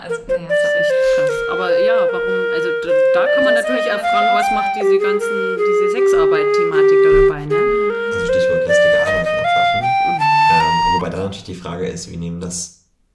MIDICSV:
0, 0, Header, 1, 2, 480
1, 0, Start_track
1, 0, Tempo, 798935
1, 56, Time_signature, 3, 2, 24, 8
1, 1496, Tempo, 773196
1, 6787, End_track
2, 0, Start_track
2, 0, Title_t, "Recorder"
2, 0, Program_c, 0, 74
2, 57, Note_on_c, 0, 70, 74
2, 93, Note_off_c, 0, 70, 0
2, 175, Note_on_c, 0, 72, 60
2, 211, Note_off_c, 0, 72, 0
2, 296, Note_on_c, 0, 74, 67
2, 541, Note_on_c, 0, 72, 73
2, 550, Note_off_c, 0, 74, 0
2, 776, Note_on_c, 0, 70, 75
2, 785, Note_off_c, 0, 72, 0
2, 1015, Note_on_c, 0, 72, 72
2, 1024, Note_off_c, 0, 70, 0
2, 1256, Note_on_c, 0, 70, 70
2, 1265, Note_off_c, 0, 72, 0
2, 1733, Note_off_c, 0, 70, 0
2, 1737, Note_on_c, 0, 72, 73
2, 1975, Note_on_c, 0, 74, 72
2, 1985, Note_off_c, 0, 72, 0
2, 2203, Note_off_c, 0, 74, 0
2, 2207, Note_on_c, 0, 75, 79
2, 2446, Note_off_c, 0, 75, 0
2, 2450, Note_on_c, 0, 77, 82
2, 2698, Note_on_c, 0, 79, 70
2, 2708, Note_off_c, 0, 77, 0
2, 2936, Note_on_c, 0, 67, 79
2, 2946, Note_off_c, 0, 79, 0
2, 3049, Note_off_c, 0, 67, 0
2, 3053, Note_on_c, 0, 68, 66
2, 3173, Note_off_c, 0, 68, 0
2, 3180, Note_on_c, 0, 70, 71
2, 3411, Note_off_c, 0, 70, 0
2, 3415, Note_on_c, 0, 68, 74
2, 3648, Note_off_c, 0, 68, 0
2, 3653, Note_on_c, 0, 67, 78
2, 3891, Note_on_c, 0, 68, 82
2, 3900, Note_off_c, 0, 67, 0
2, 4124, Note_off_c, 0, 68, 0
2, 4128, Note_on_c, 0, 67, 85
2, 4467, Note_off_c, 0, 67, 0
2, 4607, Note_on_c, 0, 68, 76
2, 4854, Note_on_c, 0, 70, 81
2, 4863, Note_off_c, 0, 68, 0
2, 5097, Note_on_c, 0, 72, 88
2, 5106, Note_off_c, 0, 70, 0
2, 5335, Note_off_c, 0, 72, 0
2, 5339, Note_on_c, 0, 74, 97
2, 5570, Note_off_c, 0, 74, 0
2, 5574, Note_on_c, 0, 75, 84
2, 5686, Note_off_c, 0, 75, 0
2, 5690, Note_on_c, 0, 75, 87
2, 5813, Note_on_c, 0, 77, 94
2, 5822, Note_off_c, 0, 75, 0
2, 6044, Note_off_c, 0, 77, 0
2, 6048, Note_on_c, 0, 79, 93
2, 6277, Note_off_c, 0, 79, 0
2, 6281, Note_on_c, 0, 81, 99
2, 6533, Note_on_c, 0, 82, 104
2, 6542, Note_off_c, 0, 81, 0
2, 6779, Note_off_c, 0, 82, 0
2, 6787, End_track
0, 0, End_of_file